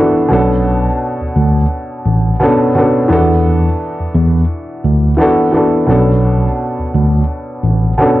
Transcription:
Already playing: upright piano E3 B3 D4 F#4
0.00 upright piano A4
0.28 tine electric piano B1, upright piano B2 B3 C#4 D4
0.33 upright piano A4
1.21 tine electric piano D2
1.36 tine electric piano D2
2.06 tine electric piano A1
2.40 upright piano B2 B3 C#4 D4
2.44 upright piano A4
2.75 upright piano B2 B3 C#4 D4
2.79 upright piano A4
3.08 tine electric piano E2, upright piano E3 B3 D4 F#4
3.13 upright piano A4
4.00 tine electric piano E2
4.15 tine electric piano E2
4.84 tine electric piano D2
5.17 upright piano E3 B3 D4 F#4
5.22 upright piano A4
5.52 upright piano E3 B3 D4 F#4
5.57 upright piano A4
5.86 tine electric piano B1, upright piano B2 B3 C#4 D4
5.91 upright piano A4
6.79 tine electric piano D2
6.94 tine electric piano D2
7.63 tine electric piano A1
7.97 upright piano B2 B3 C#4 D4
8.02 upright piano A4

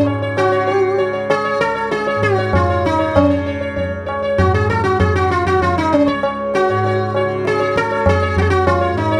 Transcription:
Already playing: tanpura C#2 G#2 C#3
0.06 sitar C#5, tabla na
0.22 sitar C#5
0.37 sitar F#4, tabla na
0.44 tanpura C#3
0.52 sitar C#5
0.67 sitar C#5, tabla tin
0.98 tanpura C#3, sitar C#5, tabla na
1.13 sitar C#5
1.30 sitar G#4, tabla na
1.45 sitar C#5
1.59 tanpura C#2, sitar A4
1.75 sitar C#5
1.91 sitar G#4, tabla te
2.07 sitar C#5, tabla te
2.15 tanpura G#2
2.22 sitar F#4, tabla ke
2.38 sitar C#5, tabla te
2.53 sitar F4, tabla na, tabla ge
2.69 tanpura C#3, sitar C#5
2.85 sitar D#4, tabla te
2.99 sitar C#5
3.16 sitar C#4, tabla na, tabla ge
3.27 tanpura C#3, sitar C#5
3.46 sitar C#5
3.61 sitar C#5
3.76 sitar C#5, tabla tin, tabla ge
3.86 tanpura C#2
4.06 sitar C#5, tabla na
4.22 sitar C#5
4.38 sitar F#4, tabla na, tabla ge
4.43 tanpura G#2
4.54 sitar G#4
4.69 sitar A4, tabla ge
4.84 sitar F#4
4.99 tanpura C#3, sitar G#4, tabla na, tabla ge
5.16 sitar F#4
5.30 sitar F4, tabla te
5.45 sitar F#4, tabla ge
5.55 tanpura C#3
5.62 sitar F4, tabla tin, tabla ge
5.78 sitar D#4
5.93 sitar C#4, tabla na
6.07 sitar C#5, tabla ke
6.13 tanpura C#2
6.23 sitar C#5, tabla na
6.54 sitar F#4, tabla na
6.69 tanpura G#2, sitar C#5
6.84 sitar C#5, tabla tin
7.15 sitar C#5, tabla na
7.25 tanpura C#3
7.45 sitar G#4, tabla te
7.59 sitar C#5, tabla te
7.76 sitar A4, tabla ke
7.82 tanpura C#3
7.91 sitar C#5, tabla te
8.06 sitar G#4, tabla na, tabla ge
8.22 sitar C#5
8.36 tanpura C#2, sitar F#4, tabla ge
8.42 sitar G#4
8.50 sitar F#4
8.67 sitar F4, tabla na, tabla ge
8.81 sitar C#5
8.92 tanpura G#2
8.97 sitar D#4, tabla te
9.11 sitar C#5

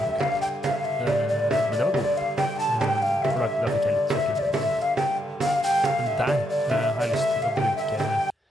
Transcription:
Already playing: hurdy-gurdy G2 D3, recorder E5
0.00 ocarina E5
0.19 recorder F5, ocarina G5, frame drum
0.23 ocarina F5
0.41 recorder G5, ocarina G5
0.62 recorder F5, ocarina F5, frame drum
0.70 recorder E5
0.77 recorder F5
0.85 ocarina E5
1.06 recorder D5, ocarina D5, frame drum
1.29 ocarina D5, recorder D5
1.50 recorder E5, ocarina E5, frame drum
1.72 recorder D5, ocarina D5
1.94 recorder D5, ocarina D5, frame drum
2.16 recorder F5, ocarina F5
2.37 recorder G5, ocarina G5, frame drum
2.58 recorder A5, ocarina A5
2.78 recorder G5, ocarina A5, frame drum
2.84 ocarina G5
3.02 ocarina F5, frame drum
3.22 recorder E5, ocarina E5, frame drum
3.31 ocarina F5
3.37 recorder E5, ocarina E5
3.46 frame drum
3.67 ocarina D5, recorder D5, frame drum
4.10 hurdy-gurdy G2 D3, ocarina E5, recorder E5, frame drum
4.35 ocarina D5 E5
4.39 recorder C5 D5
4.45 recorder D5
4.53 ocarina E5, recorder E5, frame drum
4.82 recorder F5, ocarina F5
4.96 recorder G5, ocarina G5, frame drum
5.40 recorder F5, ocarina F5, frame drum
5.47 recorder G5
5.54 recorder F5
5.64 ocarina G5
5.84 recorder F5, ocarina F5, frame drum
6.07 ocarina E5
6.27 recorder D5, ocarina D5, frame drum
6.49 recorder D5, ocarina D5
6.70 ocarina E5, recorder E5, frame drum
7.00 recorder D5, ocarina D5
7.13 recorder E5, ocarina E5, frame drum
7.42 recorder F5, ocarina F5
7.55 recorder G5, ocarina G5, frame drum
7.77 recorder E5, ocarina E5
7.98 recorder G5, ocarina G5, frame drum
8.21 frame drum

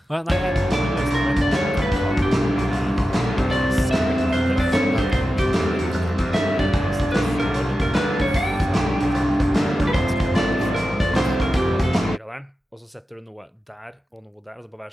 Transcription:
0.29 picked electric bass G1, overdriven electric guitar G2 D3 G3, tonewheel organ B3 D4 G4, lead electric guitar C#5, kick, closed hi-hat
0.56 picked electric bass G1, kick, closed hi-hat
0.70 picked electric bass B1, lead electric guitar D5, snare, closed hi-hat
0.96 picked electric bass B1, overdriven electric guitar G2 D3 G3, closed hi-hat
1.10 picked electric bass C2, closed hi-hat
1.15 lead electric guitar A#4
1.36 picked electric bass C2, kick, closed hi-hat
1.42 lead electric guitar D5
1.49 picked electric bass D2, overdriven electric guitar G2 D3, snare, closed hi-hat
1.53 overdriven electric guitar G3, lead electric guitar C#5
1.77 picked electric bass D2, kick, closed hi-hat
1.82 lead electric guitar B4
1.89 picked electric bass G1, overdriven electric guitar G2 D3 G3, kick, closed hi-hat
1.96 lead electric guitar B4
2.11 lead electric guitar F#4
2.17 picked electric bass G1, kick, closed hi-hat
2.22 lead electric guitar G4
2.31 picked electric bass B1, snare, closed hi-hat
2.55 picked electric bass B1, overdriven electric guitar D3 G3, closed hi-hat
2.59 overdriven electric guitar G2
2.72 picked electric bass C2, closed hi-hat
2.98 picked electric bass C2, kick, closed hi-hat
3.09 picked electric bass B1, overdriven electric guitar G2 D3 G3, closed hi-hat
3.14 snare
3.35 picked electric bass C2, overdriven electric guitar C3 G3, tonewheel organ E4 G4, kick, closed hi-hat
3.39 overdriven electric guitar C4, tonewheel organ C4
3.51 picked electric bass C2, lead electric guitar D5, closed hi-hat
3.78 picked electric bass C2, kick, closed hi-hat
3.91 picked electric bass E2, overdriven electric guitar C3 G3 C4, lead electric guitar E5, snare, closed hi-hat
4.18 picked electric bass E2, closed hi-hat
4.32 picked electric bass F2, lead electric guitar C5, closed hi-hat
4.55 picked electric bass F2, overdriven electric guitar C3 G3 C4, kick, closed hi-hat
4.60 lead electric guitar D5
4.72 picked electric bass G2, lead electric guitar C#5, snare, closed hi-hat
4.96 picked electric bass G2, overdriven electric guitar C3 G3 C4, lead electric guitar C5, kick, closed hi-hat
5.12 picked electric bass C2, lead electric guitar C5, kick, closed hi-hat
5.38 picked electric bass C2, lead electric guitar G4, kick, closed hi-hat
5.51 picked electric bass E2, overdriven electric guitar C3 G3 C4, snare, closed hi-hat
5.79 picked electric bass E2, closed hi-hat
5.93 picked electric bass F2, closed hi-hat
6.17 picked electric bass F2, overdriven electric guitar G3 C4, kick, closed hi-hat
6.21 overdriven electric guitar C3
6.33 picked electric bass G2, lead electric guitar E5, snare, closed hi-hat
6.59 picked electric bass G2, lead electric guitar D5, kick, closed hi-hat
6.72 picked electric bass G1, overdriven electric guitar G2 D3 G3, tonewheel organ B3 D4 G4, kick, closed hi-hat
7.00 picked electric bass G1, kick, closed hi-hat
7.12 picked electric bass B1, lead electric guitar B4, snare, closed hi-hat
7.39 picked electric bass B1, overdriven electric guitar G2 D3 G3, lead electric guitar A#4, closed hi-hat
7.54 picked electric bass C2, closed hi-hat
7.80 picked electric bass C2, lead electric guitar A#4, kick, closed hi-hat
7.92 picked electric bass D2, overdriven electric guitar G2 D3 G3, lead electric guitar B4, snare, closed hi-hat
8.19 picked electric bass D2, lead electric guitar C#5, kick, closed hi-hat
8.33 picked electric bass G1, overdriven electric guitar G2 D3 G3, lead electric guitar G5, kick, closed hi-hat
8.60 picked electric bass G1, kick, closed hi-hat
8.74 picked electric bass B1, snare, closed hi-hat
8.98 picked electric bass B1, overdriven electric guitar G2 D3 G3, closed hi-hat
9.14 picked electric bass C2, closed hi-hat
9.40 picked electric bass C2, kick, closed hi-hat
9.52 picked electric bass D2, overdriven electric guitar G2 D3 G3, snare, closed hi-hat
9.80 picked electric bass D2, kick, closed hi-hat
9.87 lead electric guitar B4
9.93 picked electric bass F1, overdriven electric guitar F2 C3 F3, tonewheel organ C4 F4 A4, lead electric guitar C5, kick, closed hi-hat
10.20 picked electric bass F1, kick, closed hi-hat
10.34 picked electric bass A1, lead electric guitar D5, snare, closed hi-hat
10.59 picked electric bass A1, overdriven electric guitar C3 F3, closed hi-hat
10.63 overdriven electric guitar F2
10.74 picked electric bass A1, lead electric guitar A#4, closed hi-hat
11.00 picked electric bass A1, lead electric guitar D5, kick, closed hi-hat
11.12 picked electric bass C2, overdriven electric guitar F2 C3 F3, closed hi-hat
11.16 lead electric guitar C5, snare
11.40 picked electric bass C2, lead electric guitar A#4, kick, closed hi-hat
11.52 picked electric bass F1, overdriven electric guitar F2 C3 F3, kick, closed hi-hat
11.56 lead electric guitar G4
11.79 picked electric bass F1, kick, closed hi-hat
11.83 lead electric guitar A4
11.93 picked electric bass A1, snare, closed hi-hat

